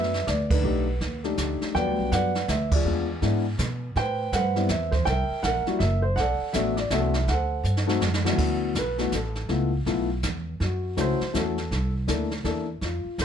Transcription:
Already playing: upright bass F#2, upright piano B4 D5 E5
0.03 snare
0.14 snare
0.27 upright bass D2, upright piano D5, kick, snare, hi-hat pedal
0.50 upright piano D4 D#4 B4, kick, crash
0.63 upright bass B1, upright piano A3 D4 D#4 G4, brush sweep
1.01 upright bass D#2, kick, snare
1.24 upright piano A3 D4 D#4 G4, snare
1.37 upright bass D2, kick, snare, hi-hat pedal
1.62 muted upright bass stroke, snare
1.75 upright bass E2, upright piano F#3 G3 B3 D4 B4 D5 G5, brush sweep, kick, snare
1.87 upright bass D2
1.99 upright bass B1
2.12 upright bass F#2, upright piano B4 D5 F#5, kick, snare, hi-hat pedal
2.35 snare
2.48 upright bass D2, upright piano E5, kick, snare, hi-hat pedal
2.72 upright piano F4 G#4 D5, kick, crash
2.85 upright bass E2, upright piano G#3 B3 D4 F4, brush sweep
3.22 upright bass G#2, upright piano G#3 B3 D4 E4, kick, snare
3.59 upright bass B2, kick, snare, hi-hat pedal
3.96 upright bass A2, upright piano B4 C5 G5, brush sweep, kick, snare
4.32 upright bass G2, upright piano B4 C5 F#5, kick, snare, hi-hat pedal
4.56 upright piano G3 B3 C4 E4, snare
4.69 upright bass E2, upright piano E5, kick, snare, hi-hat pedal
4.91 upright piano C5, kick, snare
5.05 upright bass C2, upright piano A#4 E5 G5, brush sweep, kick, snare
5.29 muted upright bass stroke
5.43 upright bass A#1, upright piano F#5, kick, snare, hi-hat pedal
5.47 upright piano A#4
5.66 upright piano G3 A#3 E4 F#4, muted upright bass stroke, snare
5.79 upright bass F#1, upright piano E5, kick, snare
6.02 upright piano C5
6.16 upright bass B1, upright piano A4 F#5, brush sweep, kick, snare
6.20 upright piano D5
6.40 muted upright bass stroke
6.53 upright bass A1, upright piano A3 B3 D4 F#4 E5, kick, snare, hi-hat pedal
6.77 upright piano D5, snare
6.90 upright bass C2, upright piano A3 B3 D4 F#4 E5, kick, snare, hi-hat pedal
6.94 upright piano A4
7.14 snare
7.28 upright bass D2, upright piano A4 F#5, brush sweep, kick, snare
7.32 upright piano C5
7.64 upright bass G2, hi-hat pedal
7.77 snare
7.87 upright piano A3 C4 D#4 F#4, snare
8.01 upright bass F#2, snare
8.14 snare
8.24 upright piano D3 A3 B3 E4 F#4, snare
8.38 upright bass D2, upright piano F#4, brush sweep, kick, snare, crash
8.75 upright bass B1, upright piano B4, kick, snare, hi-hat pedal
8.98 upright piano A3 B3 E4 F#4, snare
9.12 upright bass A1, upright piano A4, kick, snare, hi-hat pedal
9.35 snare
9.49 upright bass C#2, upright piano A3 B3 E4 F4, brush sweep, kick, snare
9.86 upright bass B1, upright piano A3 B3 E4 F4, kick, snare
10.23 upright bass E2, kick, snare, hi-hat pedal
10.60 upright bass F#2, upright piano F#4, brush sweep, kick, snare
10.97 upright bass C#2, upright piano A3 C#4 E4 F#4 C5, kick, snare, hi-hat pedal
11.21 muted upright bass stroke, snare
11.33 upright bass E2, upright piano A3 C#4 E4 F#4 A4, kick, snare, hi-hat pedal
11.58 snare
11.71 upright bass C2, brush sweep, kick, snare
12.07 upright bass D2, upright piano A#3 D4 E4 A4, kick, snare, hi-hat pedal
12.31 snare
12.44 upright bass E2, upright piano A#3 D4 E4 A4, kick, snare
12.81 upright bass F2, upright piano F4, brush sweep, kick, snare
13.05 muted upright bass stroke
13.18 upright bass D2, kick, snare, hi-hat pedal

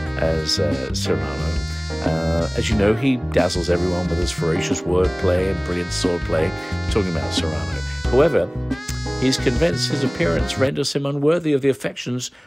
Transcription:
Already playing: grand piano D#3 A#3 C4 G4
0.06 fingered electric bass C2, muted trumpet D#4, closed hi-hat
0.23 snare
0.39 closed hi-hat
0.57 fingered electric bass G2
0.71 muted trumpet D#4, muted fingered electric bass stroke, snare, closed hi-hat
0.90 fingered electric bass G2, kick
1.05 grand piano D#3 A#3 C4 G4, muted trumpet F4, closed hi-hat
1.39 fingered electric bass D#2, closed hi-hat
1.56 kick
1.72 closed hi-hat
1.90 grand piano D#3 A#3 C4 A#4
2.06 fingered electric bass D#2, muted trumpet C5, snare, closed hi-hat
2.38 fingered electric bass C2, muted trumpet A#4, snare, open hi-hat
2.57 fingered electric bass D#2
2.71 fingered electric bass D#2, grand piano D#3 G3 C#4 F4, kick, closed hi-hat
2.90 snare
3.05 muted fingered electric bass stroke, closed hi-hat
3.22 fingered electric bass D#2
3.37 muted trumpet G4, snare, closed hi-hat
3.56 fingered electric bass D#2, kick
3.70 grand piano D#3 G3 C#4 F4, muted trumpet F4, open hi-hat
4.04 fingered electric bass D#2, muted trumpet F4, closed hi-hat
4.22 kick
4.38 fingered electric bass D#3, closed hi-hat
4.55 grand piano D#3 G3 C#4 G4
4.71 snare, closed hi-hat
4.88 fingered electric bass D#2
5.04 grand piano D#3 G3 C4 F4, muted trumpet G4, muted fingered electric bass stroke, kick, open hi-hat
5.22 fingered electric bass F2
5.38 fingered electric bass C#2, muted trumpet D#4, closed hi-hat
5.56 snare
5.71 closed hi-hat
5.88 fingered electric bass G#1
6.04 muted fingered electric bass stroke, snare, closed hi-hat
6.22 fingered electric bass G#1, kick
6.38 grand piano D#3 C4 G4 G#4, muted trumpet F4, snare, closed hi-hat
6.71 fingered electric bass F2, closed hi-hat
6.89 kick
7.05 closed hi-hat
7.22 grand piano C3 D#3 G4 G#4
7.37 fingered electric bass F2, muted trumpet C#5, snare, closed hi-hat
7.71 fingered electric bass C#2, muted trumpet B4, snare, open hi-hat
8.04 fingered electric bass B1, grand piano D#3 G#3 B3 F#4, kick, closed hi-hat
8.38 muted fingered electric bass stroke, closed hi-hat
8.55 fingered electric bass B1
8.71 muted trumpet G#4, snare, closed hi-hat
8.89 fingered electric bass B1, kick
9.05 grand piano D#3 G#3 B3 G#4, snare, open hi-hat
9.38 fingered electric bass B1, muted trumpet F#4, closed hi-hat
9.56 kick
9.72 fingered electric bass B2, muted trumpet F#4, closed hi-hat
9.90 grand piano D#3 F#3 G#3 B3
10.05 muted trumpet F4, snare, closed hi-hat
10.22 fingered electric bass A#1
10.39 grand piano C#3 G#3 C4 F4, muted trumpet D#4, muted fingered electric bass stroke, kick, open hi-hat
10.56 fingered electric bass G#2, snare

